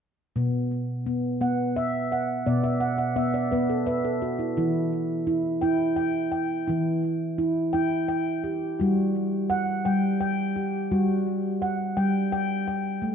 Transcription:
0.36 1.29 B2 medium
0.36 1.05 B3 medium
1.06 1.40 B3 medium
1.41 2.34 B3 medium
1.41 2.11 F#5 medium
1.76 2.47 E5 medium
2.12 2.79 F#5 soft
2.46 3.40 B2 medium
2.46 3.15 B3 medium
2.46 2.79 D5 medium
2.64 2.97 E5 medium
2.80 2.97 F#5 medium
2.98 3.32 F#5 soft
3.16 3.51 B3 medium
3.16 3.49 E5 medium
3.34 3.67 D5 medium
3.52 4.46 B3 medium
3.52 3.85 B4 medium
3.70 4.02 A4 soft
3.86 4.20 B4 medium
3.86 4.58 E5 medium
4.05 4.38 A4 medium
4.22 4.55 F#4 soft
4.39 4.56 E4 medium
4.57 5.51 E3 medium
4.57 5.26 E4 medium
5.27 5.61 E4 medium
5.61 6.56 E4 medium
5.61 5.95 G5 medium
5.96 6.31 G5 medium
6.32 7.38 G5 soft
6.68 7.62 E3 medium
6.68 7.37 E4 medium
7.38 7.73 E4 medium
7.73 8.68 E4 medium
7.73 8.07 G5 medium
8.08 8.80 G5 medium
8.44 9.15 G4 soft
8.80 9.74 G3 medium
8.80 9.50 F#4 medium
9.50 10.21 F#5 medium
9.85 10.79 G3 medium
9.85 10.19 G5 medium
10.21 10.91 G5 medium
10.56 11.62 G4 soft
10.92 11.85 G3 medium
10.92 11.62 F#4 medium
11.62 12.32 F#5 medium
11.97 12.91 G3 medium
11.97 12.31 G5 medium
12.32 12.66 G5 medium
12.68 13.15 G5 medium
13.02 13.15 A3 medium

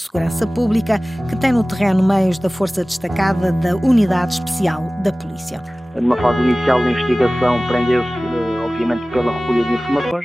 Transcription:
0.14 3.05 E2 soft
1.18 4.27 B2 soft
3.09 6.15 E2 soft
4.08 6.19 B3 soft
6.11 6.21 A4 soft
6.18 9.07 E2 soft
6.18 7.21 G#4 medium
7.18 9.11 B2 soft
7.18 8.17 F#4 medium
8.16 9.11 E4 soft
9.12 10.11 D#2 soft
9.12 10.01 F#4 medium
9.99 10.06 C#5 soft
10.04 10.11 B3 soft
10.04 10.11 F#4 soft
10.04 10.11 B4 medium

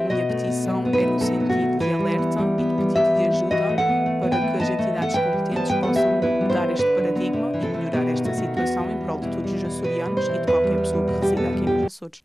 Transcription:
0.00 0.10 C4 soft
0.10 1.78 B2 medium
0.10 0.90 F#4 medium
0.10 0.90 D#5 medium
0.29 1.00 A3 soft
0.47 0.84 B3 soft
0.65 1.20 F#3 soft
0.85 1.39 B3 soft
0.93 1.20 D#4 medium
0.93 1.20 B4 medium
1.01 1.50 A3 soft
1.21 1.80 F#3 soft
1.21 1.50 D#4 medium
1.21 1.49 A4 medium
1.40 1.80 B3 soft
1.50 1.60 A3 medium
1.50 1.79 F#4 medium
1.62 1.81 A3 soft
1.80 3.45 E3 medium
1.80 2.91 E4 medium
1.80 2.91 B4 medium
1.99 2.37 G3 medium
2.18 2.57 B3 soft
2.38 2.77 G3 soft
2.58 2.95 B3 medium
2.78 3.14 G3 medium
2.96 3.32 B3 soft
2.96 3.47 G4 medium
2.96 3.48 E5 medium
3.15 3.51 G3 medium
3.33 3.50 B3 soft
3.51 5.10 E3 medium
3.51 3.76 F#4 medium
3.51 3.76 D#5 medium
3.69 4.05 A3 medium
3.78 4.29 A4 medium
3.78 4.29 F#5 medium
3.88 4.22 B3 medium
4.06 4.40 A3 medium
4.23 4.60 B3 medium
4.32 4.58 B4 medium
4.32 4.58 G5 medium
4.42 4.61 A3 medium
4.60 4.78 B3 medium
4.60 4.98 D#5 medium
4.60 4.99 A5 medium
4.79 5.14 A3 medium
4.98 5.15 B3 medium
4.98 5.14 F#5 medium
5.03 5.14 A4 medium
5.14 6.74 E3 medium
5.14 5.52 B4 medium
5.14 5.52 G5 medium
5.33 5.69 G3 medium
5.51 5.86 B3 soft
5.56 5.68 C5 medium
5.56 5.68 A5 medium
5.70 6.05 G3 soft
5.70 5.81 B4 medium
5.70 5.82 G5 medium
5.83 5.95 A4 medium
5.83 5.95 F#5 medium
5.87 6.21 B3 medium
5.96 6.20 G4 medium
5.96 6.21 E5 medium
6.06 6.39 G3 medium
6.22 6.58 B3 soft
6.22 6.48 E4 medium
6.22 6.48 B4 medium
6.41 6.77 G3 soft
6.49 6.76 E4 medium
6.49 6.76 C5 medium
6.59 6.77 B3 soft
6.79 7.33 D3 medium
6.79 7.60 D4 medium
6.79 7.60 B4 medium
6.98 7.14 F#3 soft
7.15 7.32 F#3 soft
7.15 7.32 B3 soft
7.33 7.91 C3 medium
7.54 7.72 E3 soft
7.63 7.91 C4 medium
7.63 7.92 A4 medium
7.74 7.91 E3 soft
7.74 7.92 A3 soft
7.93 8.55 B2 medium
7.93 8.22 B3 soft
7.93 8.23 G4 medium
8.14 8.36 D#3 soft
8.25 8.36 A3 soft
8.25 8.55 F#4 medium
8.37 8.55 D#3 soft
8.37 8.55 A3 soft
8.57 9.84 E2 soft
8.57 9.19 B3 medium
8.57 9.19 F#4 medium
8.79 9.63 E3 soft
9.01 9.22 G3 soft
9.22 9.84 B2 soft
9.22 9.43 G3 soft
9.22 9.84 E4 soft
9.44 10.05 G3 soft
9.65 10.27 E3 soft
9.84 10.47 B2 soft
9.84 10.16 B4 medium
10.06 10.48 G3 soft
10.17 10.47 C5 medium
10.29 10.49 E3 soft
10.47 11.88 E2 medium
10.47 11.18 B4 medium
10.64 10.92 G3 soft
10.78 11.37 B3 soft
10.93 11.21 G3 soft
11.08 11.81 B2 soft
11.22 11.52 G3 soft
11.22 11.36 G4 medium
11.37 11.88 B3 soft
11.37 11.64 A4 medium
11.53 11.88 G3 medium
11.67 11.88 G4 medium
11.82 11.88 B2 soft

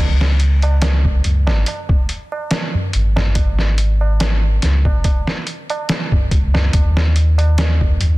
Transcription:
0.00 1.21 C#2 loud
0.20 snare soft
0.20 tabla na soft
0.40 closed hi-hat medium
0.62 closed hi-hat soft
0.62 tabla na medium
0.82 snare loud
0.82 closed hi-hat medium
0.82 tabla na medium
1.05 kick medium
1.05 tabla na soft
1.24 1.49 C#2 medium
1.24 closed hi-hat medium
1.24 tabla ge medium
1.47 1.65 G#1 medium
1.47 snare soft
1.47 tabla na medium
1.66 closed hi-hat medium
1.66 tabla na medium
1.89 kick medium
1.89 tabla na soft
2.09 closed hi-hat medium
2.32 tabla na medium
2.51 snare loud
2.51 closed hi-hat medium
2.51 tabla na medium
2.74 tabla na soft
2.74 tabla ge medium
2.93 4.59 G#1 medium
2.93 closed hi-hat medium
3.16 snare medium
3.16 tabla na medium
3.16 tabla ge medium
3.35 kick loud
3.35 closed hi-hat medium
3.35 tabla na medium
3.59 snare soft
3.59 tabla na soft
3.78 closed hi-hat medium
4.01 tabla na medium
4.20 snare loud
4.20 closed hi-hat medium
4.20 tabla na medium
4.43 tabla na soft
4.62 4.87 C#2 medium
4.62 snare soft
4.62 closed hi-hat medium
4.62 tabla ge medium
4.85 5.03 G#1 medium
4.85 kick medium
4.85 tabla na medium
5.04 kick medium
5.04 closed hi-hat medium
5.04 tabla na medium
5.27 snare soft
5.27 tabla na soft
5.47 closed hi-hat medium
5.70 closed hi-hat soft
5.70 tabla na medium
5.89 snare loud
5.89 closed hi-hat medium
5.89 tabla na medium
6.12 kick medium
6.12 tabla na soft
6.12 tabla ge medium
6.31 6.69 C#2 medium
6.31 kick medium
6.31 closed hi-hat medium
6.54 snare medium
6.54 tabla na medium
6.54 tabla ge medium
6.73 7.97 D#2 medium
6.73 kick loud
6.73 closed hi-hat medium
6.73 tabla na medium
6.97 snare soft
6.97 tabla na soft
7.16 closed hi-hat medium
7.38 closed hi-hat soft
7.38 tabla na medium
7.58 snare loud
7.58 closed hi-hat medium
7.58 tabla na medium
7.81 kick medium
7.81 tabla na soft
8.00 8.18 D#2 medium
8.00 closed hi-hat medium
8.00 tabla ge medium

